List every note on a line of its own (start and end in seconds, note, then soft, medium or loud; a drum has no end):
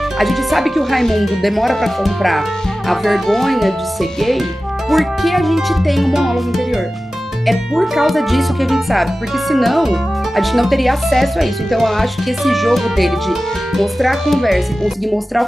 0.00 0.43 G1 medium
0.00 0.13 D5 loud
0.10 0.48 G4 medium
0.10 0.89 C5 medium
0.10 high conga soft
0.30 high conga medium
0.30 short guiro medium
0.49 1.04 D2 medium
0.49 0.87 D5 medium
0.49 short guiro medium
0.69 high conga soft
0.69 long guiro medium
0.88 1.08 A4 medium
0.88 high conga soft
1.07 2.00 E2 medium
1.07 1.27 G4 medium
1.07 high conga soft
1.07 short guiro medium
1.27 1.65 A#4 medium
1.27 high conga soft
1.27 short guiro medium
1.47 high conga soft
1.47 long guiro medium
1.67 1.88 A4 medium
1.67 2.05 E5 medium
1.67 high conga soft
1.86 2.06 G4 medium
1.86 high conga medium
1.86 short guiro medium
2.05 2.60 G2 medium
2.05 2.25 F4 medium
2.05 2.44 G4 medium
2.05 high conga medium
2.05 short guiro medium
2.26 2.67 A4 medium
2.26 high conga soft
2.26 long guiro medium
2.45 2.83 A#4 medium
2.45 high conga soft
2.64 3.56 A2 medium
2.64 2.74 G4 medium
2.64 high conga medium
2.64 short guiro medium
2.73 2.81 A4 medium
2.79 3.04 G4 medium
2.84 3.03 A4 medium
2.84 high conga medium
2.84 short guiro medium
3.04 3.22 E4 medium
3.04 3.26 G4 medium
3.04 high conga soft
3.04 long guiro medium
3.22 3.60 A4 medium
3.22 4.02 A4 medium
3.22 high conga soft
3.42 high conga medium
3.42 short guiro medium
3.61 3.98 E2 medium
3.61 4.00 E5 medium
3.61 high conga medium
3.61 short guiro medium
3.82 long guiro medium
4.01 4.19 D2 medium
4.01 4.20 C#5 medium
4.01 low conga medium
4.20 5.12 C2 medium
4.20 4.39 A4 medium
4.20 low conga medium
4.20 short guiro medium
4.40 4.59 C5 medium
4.40 low conga medium
4.40 short guiro medium
4.60 4.83 G4 medium
4.60 high conga soft
4.79 5.03 A4 medium
4.79 5.17 E5 medium
4.79 high conga soft
4.98 5.43 G4 medium
4.98 high conga loud
5.18 5.72 G2 medium
5.18 5.56 G4 medium
5.18 high conga soft
5.38 5.59 E4 medium
5.38 high conga soft
5.38 low conga medium
5.57 5.77 G4 medium
5.57 5.95 C5 medium
5.57 high conga soft
5.76 6.68 F2 medium
5.76 high conga medium
5.96 6.15 A4 medium
5.96 high conga medium
6.16 6.53 F4 medium
6.16 high conga soft
6.36 high conga soft
6.54 6.73 A4 medium
6.54 high conga medium
6.73 7.28 A2 medium
6.73 7.11 F5 medium
6.73 high conga soft
6.93 high conga soft
7.13 7.31 C5 medium
7.13 high conga soft
7.32 8.23 A#2 medium
7.32 7.51 A4 medium
7.32 high conga soft
7.51 7.90 A#4 medium
7.51 high conga medium
7.71 7.91 A4 medium
7.71 high conga soft
7.90 8.15 A#4 medium
7.90 8.28 D5 medium
7.90 high conga soft
8.09 8.54 A4 medium
8.09 high conga medium
8.29 8.84 F2 medium
8.29 8.67 F4 medium
8.29 high conga soft
8.49 8.69 F4 medium
8.49 high conga soft
8.49 low conga medium
8.68 8.81 A4 medium
8.68 9.06 A#4 medium
8.68 high conga soft
8.87 9.79 A1 medium
8.87 high conga medium
9.07 9.26 E4 medium
9.07 high conga medium
9.27 9.65 C#4 medium
9.27 9.69 C#5 medium
9.27 high conga soft
9.47 high conga soft
9.66 9.85 E4 medium
9.66 9.86 A4 medium
9.66 high conga medium
9.85 10.21 C#2 medium
9.85 10.09 F4 medium
9.85 10.23 C#5 medium
9.85 high conga soft
10.05 10.27 G4 medium
10.05 high conga soft
10.24 10.42 D2 medium
10.24 10.43 A4 medium
10.24 10.64 A4 medium
10.24 high conga soft
10.43 11.34 C2 medium
10.43 10.63 E4 medium
10.43 high conga soft
10.63 11.01 C5 medium
10.63 high conga medium
10.83 high conga soft
10.83 long guiro medium
11.02 11.40 E5 medium
11.02 high conga soft
11.22 high conga medium
11.22 short guiro medium
11.40 11.95 G2 medium
11.40 11.79 G4 medium
11.40 high conga soft
11.40 short guiro medium
11.60 high conga soft
11.60 low conga medium
11.60 long guiro medium
11.80 12.17 C5 medium
11.80 high conga soft
11.80 low conga medium
11.99 12.90 G2 medium
11.99 high conga medium
11.99 short guiro medium
12.18 12.37 G4 medium
12.18 high conga medium
12.18 short guiro medium
12.37 12.75 D4 medium
12.37 12.81 D5 loud
12.37 high conga soft
12.37 long guiro medium
12.57 high conga soft
12.76 12.96 G4 medium
12.76 12.98 A#4 medium
12.76 high conga medium
12.76 short guiro medium
12.96 13.32 D2 medium
12.96 13.20 G4 medium
12.96 13.34 D5 medium
12.96 high conga soft
12.96 short guiro medium
13.16 13.38 A4 medium
13.16 high conga soft
13.16 long guiro medium
13.35 13.53 D2 medium
13.35 13.54 A4 medium
13.35 13.74 A#4 medium
13.35 high conga soft
13.54 14.46 E2 medium
13.54 13.74 G4 medium
13.54 high conga soft
13.54 short guiro medium
13.73 14.12 B4 medium
13.73 high conga medium
13.73 short guiro medium
13.92 high conga soft
13.92 long guiro medium
14.13 14.51 D5 medium
14.13 high conga soft
14.32 high conga loud
14.32 short guiro medium
14.51 14.94 B1 medium
14.51 14.89 G#4 medium
14.51 high conga soft
14.51 short guiro medium
14.72 high conga soft
14.72 low conga medium
14.72 long guiro medium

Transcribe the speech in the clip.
A gente sabe que o Raimundo demora para comprar a vergonha de ser gay porque a gente tem um monólogo interior. É por causa disso que a gente sabe, porque senão a gente não teria acesso a isso. Então eu acho que esse jogo dele de mostrar a conversa e conseguir mostrar o